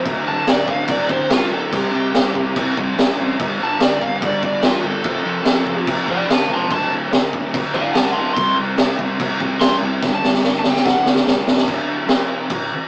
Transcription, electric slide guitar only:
0, 0, Header, 1, 2, 480
1, 0, Start_track
1, 0, Tempo, 415225
1, 62, Time_signature, 4, 2, 24, 8
1, 14887, End_track
2, 0, Start_track
2, 0, Title_t, "Electric slide guitar"
2, 0, Program_c, 0, 29
2, 324, Note_on_c, 0, 81, 102
2, 547, Note_off_c, 0, 81, 0
2, 571, Note_on_c, 0, 74, 94
2, 776, Note_on_c, 0, 77, 91
2, 791, Note_off_c, 0, 74, 0
2, 1013, Note_off_c, 0, 77, 0
2, 1041, Note_on_c, 0, 74, 91
2, 1266, Note_off_c, 0, 74, 0
2, 1288, Note_on_c, 0, 72, 98
2, 1510, Note_off_c, 0, 72, 0
2, 1524, Note_on_c, 0, 65, 85
2, 1748, Note_off_c, 0, 65, 0
2, 1776, Note_on_c, 0, 69, 97
2, 1994, Note_off_c, 0, 69, 0
2, 2028, Note_on_c, 0, 67, 107
2, 2939, Note_off_c, 0, 67, 0
2, 4203, Note_on_c, 0, 81, 94
2, 4408, Note_off_c, 0, 81, 0
2, 4428, Note_on_c, 0, 74, 100
2, 4640, Note_off_c, 0, 74, 0
2, 4647, Note_on_c, 0, 77, 92
2, 4869, Note_off_c, 0, 77, 0
2, 4919, Note_on_c, 0, 74, 92
2, 5126, Note_off_c, 0, 74, 0
2, 5147, Note_on_c, 0, 74, 93
2, 5359, Note_off_c, 0, 74, 0
2, 5367, Note_on_c, 0, 65, 92
2, 5589, Note_off_c, 0, 65, 0
2, 5616, Note_on_c, 0, 69, 108
2, 5834, Note_off_c, 0, 69, 0
2, 5850, Note_on_c, 0, 69, 114
2, 6768, Note_off_c, 0, 69, 0
2, 7056, Note_on_c, 0, 74, 85
2, 7063, Note_on_c, 0, 79, 96
2, 7276, Note_off_c, 0, 79, 0
2, 7279, Note_off_c, 0, 74, 0
2, 7301, Note_on_c, 0, 77, 87
2, 7314, Note_on_c, 0, 81, 92
2, 7506, Note_off_c, 0, 77, 0
2, 7522, Note_off_c, 0, 81, 0
2, 7560, Note_on_c, 0, 81, 96
2, 7567, Note_on_c, 0, 84, 101
2, 7757, Note_off_c, 0, 81, 0
2, 7767, Note_off_c, 0, 84, 0
2, 7787, Note_on_c, 0, 81, 112
2, 7998, Note_off_c, 0, 81, 0
2, 8946, Note_on_c, 0, 74, 96
2, 8967, Note_on_c, 0, 77, 103
2, 9166, Note_off_c, 0, 74, 0
2, 9170, Note_on_c, 0, 78, 80
2, 9171, Note_off_c, 0, 77, 0
2, 9175, Note_on_c, 0, 81, 89
2, 9386, Note_off_c, 0, 81, 0
2, 9395, Note_on_c, 0, 84, 101
2, 9397, Note_off_c, 0, 78, 0
2, 9403, Note_on_c, 0, 81, 94
2, 9632, Note_off_c, 0, 81, 0
2, 9640, Note_off_c, 0, 84, 0
2, 9655, Note_on_c, 0, 84, 119
2, 9890, Note_off_c, 0, 84, 0
2, 11104, Note_on_c, 0, 84, 109
2, 11256, Note_off_c, 0, 84, 0
2, 11728, Note_on_c, 0, 81, 113
2, 11888, Note_off_c, 0, 81, 0
2, 12244, Note_on_c, 0, 81, 102
2, 12371, Note_off_c, 0, 81, 0
2, 12376, Note_on_c, 0, 79, 90
2, 12532, Note_off_c, 0, 79, 0
2, 12537, Note_on_c, 0, 78, 101
2, 12771, Note_off_c, 0, 78, 0
2, 14887, End_track
0, 0, End_of_file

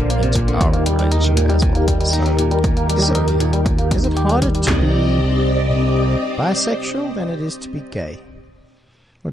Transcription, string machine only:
0, 0, Header, 1, 2, 480
1, 0, Start_track
1, 0, Key_signature, -3, "minor"
1, 0, Tempo, 508475
1, 572, Time_signature, 4, 2, 24, 8
1, 8524, End_track
2, 0, Start_track
2, 0, Title_t, "String machine"
2, 0, Program_c, 0, 50
2, 0, Note_on_c, 0, 58, 81
2, 0, Note_on_c, 0, 70, 74
2, 0, Note_on_c, 0, 72, 74
2, 0, Note_on_c, 0, 74, 74
2, 534, Note_off_c, 0, 70, 0
2, 534, Note_off_c, 0, 72, 0
2, 534, Note_off_c, 0, 74, 0
2, 535, Note_off_c, 0, 58, 0
2, 571, Note_on_c, 0, 63, 82
2, 571, Note_on_c, 0, 67, 72
2, 572, Note_on_c, 0, 70, 89
2, 4374, Note_off_c, 0, 63, 0
2, 4374, Note_off_c, 0, 67, 0
2, 4374, Note_off_c, 0, 70, 0
2, 4411, Note_on_c, 0, 60, 80
2, 4411, Note_on_c, 0, 67, 70
2, 4411, Note_on_c, 0, 74, 73
2, 4412, Note_on_c, 0, 75, 89
2, 7640, Note_off_c, 0, 60, 0
2, 7640, Note_off_c, 0, 67, 0
2, 7640, Note_off_c, 0, 74, 0
2, 7640, Note_off_c, 0, 75, 0
2, 8524, End_track
0, 0, End_of_file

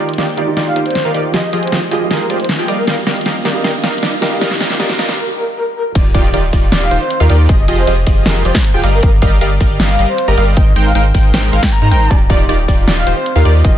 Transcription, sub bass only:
0, 0, Header, 1, 2, 480
1, 0, Start_track
1, 0, Tempo, 384615
1, 1670, Time_signature, 4, 2, 24, 8
1, 17187, End_track
2, 0, Start_track
2, 0, Title_t, "Sub bass"
2, 0, Program_c, 0, 38
2, 0, Note_on_c, 0, 27, 94
2, 205, Note_off_c, 0, 27, 0
2, 946, Note_on_c, 0, 27, 96
2, 1030, Note_off_c, 0, 27, 0
2, 1308, Note_on_c, 0, 27, 92
2, 1405, Note_off_c, 0, 27, 0
2, 1426, Note_on_c, 0, 39, 96
2, 1644, Note_off_c, 0, 39, 0
2, 1906, Note_on_c, 0, 29, 95
2, 2124, Note_off_c, 0, 29, 0
2, 2145, Note_on_c, 0, 29, 91
2, 2364, Note_off_c, 0, 29, 0
2, 3349, Note_on_c, 0, 31, 93
2, 3565, Note_off_c, 0, 31, 0
2, 5027, Note_on_c, 0, 43, 98
2, 5245, Note_off_c, 0, 43, 0
2, 7430, Note_on_c, 0, 27, 94
2, 7646, Note_off_c, 0, 27, 0
2, 7669, Note_on_c, 0, 27, 101
2, 7885, Note_off_c, 0, 27, 0
2, 7909, Note_on_c, 0, 27, 91
2, 8125, Note_off_c, 0, 27, 0
2, 8150, Note_on_c, 0, 27, 106
2, 8366, Note_off_c, 0, 27, 0
2, 8389, Note_on_c, 0, 27, 93
2, 8605, Note_off_c, 0, 27, 0
2, 8630, Note_on_c, 0, 27, 99
2, 8712, Note_off_c, 0, 27, 0
2, 8992, Note_on_c, 0, 39, 96
2, 9087, Note_off_c, 0, 39, 0
2, 9113, Note_on_c, 0, 39, 101
2, 9327, Note_off_c, 0, 39, 0
2, 9349, Note_on_c, 0, 29, 98
2, 9565, Note_off_c, 0, 29, 0
2, 9589, Note_on_c, 0, 29, 99
2, 9806, Note_off_c, 0, 29, 0
2, 9831, Note_on_c, 0, 29, 96
2, 10047, Note_off_c, 0, 29, 0
2, 10069, Note_on_c, 0, 29, 102
2, 10285, Note_off_c, 0, 29, 0
2, 10309, Note_on_c, 0, 29, 94
2, 10525, Note_off_c, 0, 29, 0
2, 10547, Note_on_c, 0, 29, 101
2, 10630, Note_off_c, 0, 29, 0
2, 10906, Note_on_c, 0, 29, 97
2, 11004, Note_off_c, 0, 29, 0
2, 11026, Note_on_c, 0, 31, 99
2, 11244, Note_off_c, 0, 31, 0
2, 11270, Note_on_c, 0, 31, 95
2, 11486, Note_off_c, 0, 31, 0
2, 11508, Note_on_c, 0, 31, 102
2, 11725, Note_off_c, 0, 31, 0
2, 11750, Note_on_c, 0, 31, 93
2, 11966, Note_off_c, 0, 31, 0
2, 11989, Note_on_c, 0, 31, 106
2, 12205, Note_off_c, 0, 31, 0
2, 12228, Note_on_c, 0, 31, 92
2, 12445, Note_off_c, 0, 31, 0
2, 12467, Note_on_c, 0, 31, 99
2, 12550, Note_off_c, 0, 31, 0
2, 12829, Note_on_c, 0, 31, 94
2, 12925, Note_off_c, 0, 31, 0
2, 12947, Note_on_c, 0, 31, 100
2, 13189, Note_on_c, 0, 32, 97
2, 13207, Note_off_c, 0, 31, 0
2, 13405, Note_off_c, 0, 32, 0
2, 13429, Note_on_c, 0, 32, 97
2, 13645, Note_off_c, 0, 32, 0
2, 13665, Note_on_c, 0, 32, 95
2, 13884, Note_off_c, 0, 32, 0
2, 13910, Note_on_c, 0, 32, 106
2, 14126, Note_off_c, 0, 32, 0
2, 14145, Note_on_c, 0, 32, 95
2, 14363, Note_off_c, 0, 32, 0
2, 14385, Note_on_c, 0, 32, 100
2, 14470, Note_off_c, 0, 32, 0
2, 14745, Note_on_c, 0, 44, 97
2, 14866, Note_on_c, 0, 32, 98
2, 14885, Note_off_c, 0, 44, 0
2, 15084, Note_off_c, 0, 32, 0
2, 15109, Note_on_c, 0, 27, 93
2, 15325, Note_off_c, 0, 27, 0
2, 15349, Note_on_c, 0, 27, 97
2, 15565, Note_off_c, 0, 27, 0
2, 15587, Note_on_c, 0, 27, 94
2, 15804, Note_off_c, 0, 27, 0
2, 15829, Note_on_c, 0, 27, 106
2, 16045, Note_off_c, 0, 27, 0
2, 16066, Note_on_c, 0, 27, 100
2, 16284, Note_off_c, 0, 27, 0
2, 16310, Note_on_c, 0, 27, 97
2, 16392, Note_off_c, 0, 27, 0
2, 16669, Note_on_c, 0, 39, 98
2, 16765, Note_off_c, 0, 39, 0
2, 16788, Note_on_c, 0, 39, 100
2, 17005, Note_off_c, 0, 39, 0
2, 17030, Note_on_c, 0, 29, 97
2, 17187, Note_off_c, 0, 29, 0
2, 17187, End_track
0, 0, End_of_file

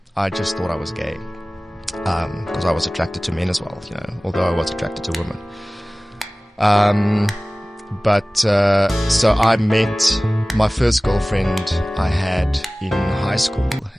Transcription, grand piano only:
0, 0, Header, 1, 2, 480
1, 0, Start_track
1, 0, Tempo, 535714
1, 290, Time_signature, 4, 2, 24, 8
1, 12356, End_track
2, 0, Start_track
2, 0, Title_t, "Grand piano"
2, 0, Program_c, 0, 0
2, 285, Note_on_c, 0, 57, 70
2, 289, Note_on_c, 0, 64, 62
2, 291, Note_on_c, 0, 68, 61
2, 294, Note_on_c, 0, 73, 76
2, 1699, Note_off_c, 0, 57, 0
2, 1701, Note_off_c, 0, 64, 0
2, 1702, Note_off_c, 0, 68, 0
2, 1704, Note_off_c, 0, 73, 0
2, 1729, Note_on_c, 0, 57, 54
2, 1731, Note_on_c, 0, 64, 47
2, 1733, Note_on_c, 0, 68, 46
2, 1734, Note_on_c, 0, 73, 56
2, 2199, Note_off_c, 0, 64, 0
2, 2202, Note_off_c, 0, 73, 0
2, 2207, Note_on_c, 0, 56, 69
2, 2210, Note_off_c, 0, 57, 0
2, 2210, Note_on_c, 0, 62, 62
2, 2212, Note_off_c, 0, 68, 0
2, 2212, Note_on_c, 0, 64, 61
2, 2214, Note_on_c, 0, 66, 61
2, 2216, Note_on_c, 0, 73, 75
2, 3855, Note_off_c, 0, 56, 0
2, 3857, Note_off_c, 0, 62, 0
2, 3858, Note_off_c, 0, 64, 0
2, 3859, Note_off_c, 0, 66, 0
2, 3860, Note_off_c, 0, 73, 0
2, 3886, Note_on_c, 0, 58, 73
2, 3888, Note_on_c, 0, 64, 68
2, 3892, Note_on_c, 0, 67, 66
2, 3894, Note_on_c, 0, 72, 80
2, 5772, Note_off_c, 0, 58, 0
2, 5773, Note_off_c, 0, 64, 0
2, 5776, Note_off_c, 0, 67, 0
2, 5777, Note_off_c, 0, 72, 0
2, 6045, Note_on_c, 0, 57, 71
2, 6049, Note_on_c, 0, 65, 62
2, 6051, Note_on_c, 0, 67, 64
2, 6054, Note_on_c, 0, 74, 77
2, 7932, Note_off_c, 0, 57, 0
2, 7934, Note_off_c, 0, 65, 0
2, 7935, Note_off_c, 0, 67, 0
2, 7937, Note_off_c, 0, 74, 0
2, 7968, Note_on_c, 0, 57, 78
2, 7969, Note_on_c, 0, 64, 73
2, 7971, Note_on_c, 0, 68, 73
2, 7972, Note_on_c, 0, 73, 89
2, 8558, Note_off_c, 0, 57, 0
2, 8559, Note_off_c, 0, 64, 0
2, 8560, Note_off_c, 0, 68, 0
2, 8560, Note_off_c, 0, 73, 0
2, 8690, Note_on_c, 0, 57, 87
2, 8692, Note_on_c, 0, 64, 74
2, 8692, Note_on_c, 0, 68, 77
2, 8694, Note_on_c, 0, 76, 94
2, 8788, Note_off_c, 0, 57, 0
2, 8789, Note_off_c, 0, 64, 0
2, 8790, Note_off_c, 0, 68, 0
2, 8791, Note_off_c, 0, 76, 0
2, 8810, Note_on_c, 0, 57, 81
2, 8811, Note_on_c, 0, 64, 76
2, 8813, Note_on_c, 0, 68, 77
2, 8815, Note_on_c, 0, 73, 90
2, 9596, Note_off_c, 0, 57, 0
2, 9596, Note_off_c, 0, 64, 0
2, 9597, Note_off_c, 0, 68, 0
2, 9598, Note_off_c, 0, 73, 0
2, 9890, Note_on_c, 0, 56, 77
2, 9892, Note_on_c, 0, 62, 76
2, 9892, Note_on_c, 0, 66, 73
2, 9895, Note_on_c, 0, 73, 89
2, 10185, Note_off_c, 0, 56, 0
2, 10186, Note_off_c, 0, 62, 0
2, 10186, Note_off_c, 0, 66, 0
2, 10187, Note_off_c, 0, 73, 0
2, 10248, Note_on_c, 0, 56, 84
2, 10250, Note_on_c, 0, 62, 75
2, 10251, Note_on_c, 0, 66, 75
2, 10252, Note_on_c, 0, 73, 91
2, 10446, Note_off_c, 0, 56, 0
2, 10447, Note_off_c, 0, 62, 0
2, 10447, Note_off_c, 0, 66, 0
2, 10448, Note_off_c, 0, 73, 0
2, 10488, Note_on_c, 0, 56, 78
2, 10490, Note_on_c, 0, 62, 73
2, 10492, Note_on_c, 0, 66, 72
2, 10493, Note_on_c, 0, 73, 86
2, 11091, Note_on_c, 0, 78, 67
2, 11275, Note_off_c, 0, 56, 0
2, 11275, Note_off_c, 0, 62, 0
2, 11277, Note_off_c, 0, 66, 0
2, 11277, Note_off_c, 0, 73, 0
2, 11314, Note_off_c, 0, 78, 0
2, 11330, Note_on_c, 0, 80, 68
2, 11554, Note_off_c, 0, 80, 0
2, 11568, Note_on_c, 0, 58, 92
2, 11570, Note_on_c, 0, 64, 81
2, 11571, Note_on_c, 0, 67, 81
2, 11571, Note_on_c, 0, 81, 74
2, 11573, Note_on_c, 0, 72, 102
2, 11794, Note_off_c, 0, 81, 0
2, 12355, Note_off_c, 0, 58, 0
2, 12355, Note_off_c, 0, 64, 0
2, 12356, Note_off_c, 0, 67, 0
2, 12356, Note_off_c, 0, 72, 0
2, 12356, End_track
0, 0, End_of_file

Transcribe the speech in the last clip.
I just thought I was gay because I was attracted to men as well, you know, although I was attracted to women. Um, but uh, so I met my first girlfriend I had in high school,